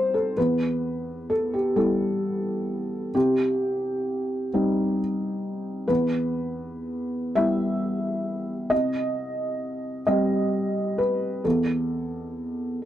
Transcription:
Already playing: G3 C4 D#4 C5
0.14 A4
0.37 E2 B4
1.30 A4
1.54 G4
1.76 G3 B3 E4 A4
3.15 C2 G4
4.54 G3 C4 D#4
5.88 E2 B4
7.35 G3 B3 E4 E5
8.70 C2 D#5
10.07 G3 C4 G4 D#5
10.98 B4
11.44 E2 A4
12.82 A4

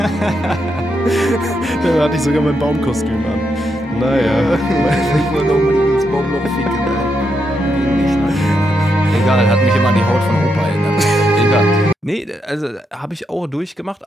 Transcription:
Already playing: F2 G#3 C#4 G#4
0.13 D#4 C5
0.51 F4
0.87 A#3 G4 A#4
1.24 F4
1.61 D#2 C4 D#4 A4
2.00 A#3
2.37 A3 C#4
3.12 C4 C5
3.85 C#2 A#3 C#4 A#4
4.22 G#3
4.59 G3 F4
4.95 F3
5.32 D#3 G4 A#4
5.68 F3
6.06 C#2 F3 F4 A#4
6.44 A#3
6.81 G#3 C#5
7.18 G3 D#4
7.56 F3 C#4
8.33 G2 D#3 D#4 C5
9.16 G3 A#4 C5
9.55 D#5
9.93 F3 A#4 C#5
10.30 D#3
10.68 G#2 D#3 G#4 C5
11.47 F3 C5
11.84 D#3 G4

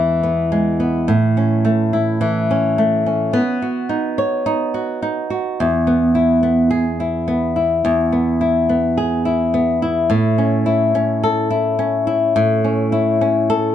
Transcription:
Already playing: E2 E3 G#3 B3 E4
0.23 B3
0.52 G#3
0.80 B3
1.08 A2
1.37 C#4
1.65 A3
1.93 E4
2.21 E3
2.51 C#4
2.78 A3
3.06 C#4
3.33 B3
3.62 F#4
3.89 D#4
4.18 C#5
4.46 D#4
4.74 F#4
5.02 D#4
5.30 F#4
5.60 E2
5.87 B3
6.15 E4
6.43 B3
6.71 G#4
7.00 E4
7.28 B3
7.56 E4
7.85 E2
8.12 B3
8.41 E4
8.69 B3
8.98 G#4
9.25 E4
9.54 B3
9.82 E4
10.10 A2
10.38 C#4
10.66 E4
10.95 C#4
11.24 A4
11.50 E4
11.79 C#4
12.07 E4
12.36 A2
12.64 C#4
12.92 E4
13.21 C#4
13.50 A4

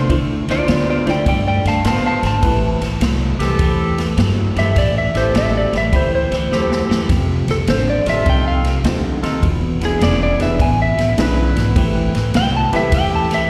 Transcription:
Already playing: D4 F4 C5
0.09 D2 D3 A3 D4 E4 F4 C5, kick, ride
0.48 D2 D3 A3 D4 F4 C5 D5, snare, ride
0.68 D2 D3 B3 F4 D5, snare, ride
0.89 F4 D5
1.05 D2 D3 A3 D4 E4 F4 C5, snare, ride
1.10 D5 G5
1.26 G2 D3 A3 D5 G5, kick, ride
1.47 D5 G5
1.65 G2 D3 A3 F5 A5, snare, ride
1.84 A2 D3 B3 D4 F4 C5 F5 A5, snare, ride
2.06 F5 A5
2.23 G#1 D3 A3, snare, ride
2.27 A5
2.42 A1 A2 E3 A3 C4 E4 G4 B4, kick, ride
2.81 A1 A2 E3, snare, ride
3.00 C2 A2 F#3, snare, ride
3.39 C2 A2 E3 C4 G4 A4, snare, ride
3.59 E2 A2 E3, kick, ride
3.98 A2 E3, snare, ride
4.17 G2 A2 F#3, snare, ride
4.56 G2 A2 E3 C4 G4 A4 E5, snare, ride
4.76 A1 A2 E3 D5, kick, snare, ride
4.98 E5
5.15 A1 A2 E3 C4 G4 A4 C5, snare, ride
5.34 A1 A2 F#3 E5, snare, ride
5.57 D5
5.73 A1 A2 E3, snare, ride
5.77 E5
5.92 D2 A2 E3 A3 C4 E4 G4 C5 B5, kick, ride
6.15 C5
6.31 D2 A2 E3, snare, ride
6.51 E2 A2 F#3 C4 G4 A4, snare
6.72 snare
6.89 E2 A2 E3, snare
7.09 F1 F2 C3, kick, snare, ride
7.47 F1 F2 C3 A4, snare, ride
7.67 A1 F2 D3 C5, snare, ride
7.90 D5
8.06 A1 F2 C3 D#4 F4 A4 E5, snare, ride
8.26 C2 F2 C3 G5, kick, ride
8.48 F5
8.64 F2 C3, snare, ride
8.84 D#2 F2 D3 A3 D#4 F4 G4 C5, snare, ride
9.22 D#2 F2 C3 D#4 F4 A4, snare, ride
9.42 E1 E2 B2, kick, ride
9.80 E1 E2 B2 D4 E4 G#4, snare, ride
9.85 G#4
10.01 E1 E2 C#3 D5, snare, ride
10.23 D5
10.39 E1 E2 B2 B3 D4 E4 G#4 B4 E5, snare, ride
10.59 A1 E2 B2 G#5, kick, ride
10.82 E5
10.97 A1 E2 B2, snare, ride
11.17 B1 E2 C#3 B3 D4 E4 G#4 B4, snare, ride
11.56 G#1 E2 B2, snare, ride
11.76 A1 A2 E3 A3 C4 E4 G4 B4, kick, ride
12.14 A1 A2 E3, snare, ride
12.34 C2 A2 F#3 G5, snare, ride
12.57 A5
12.72 C2 A2 E3 A3 C4 E4 G4 A4 B4 E5, snare, ride
12.92 E2 A2 E3 G5, kick, snare, ride
13.15 A5
13.31 A2 E3 E5, snare, ride

